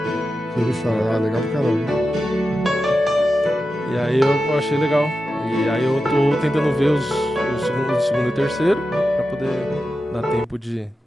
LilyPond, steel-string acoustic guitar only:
\new Staff \with { instrumentName = "Steel-string acoustic guitar" } { \time 4/4 \key d \lydian \tempo 4 = 115 <a b e' a'>4 <a b e' a'>4. <b e' a'>8 <a b e' a'>8 <a fis' a'>8 | <d fis a fis' a'>4 <fis a fis' a'>4. <a fis' a'>8 <fis a fis' a'>8 <a fis' a'>8 | <a, e a cis' e' a'>4 <a cis' e' a'>4. <a cis' e' a'>8 <a cis' e' a'>8 <a cis' e' a'>8 | <d fis a fis' b'>4 <fis a fis' b'>4 <d fis a fis' b'>8 <a fis' b'>4 <a fis' b'>8 |
<d fis a fis' b'>4 <fis a fis' b'>4 <d fis a fis' b'>8 <a fis' b'>4 <a fis' b'>8 | }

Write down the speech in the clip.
Que ele fala, É. ah, legal pra caralho. E aí eu achei legal. E aí eu tô tentando ver os, o, segundo, o segundo e terceiro pra poder dar tempo de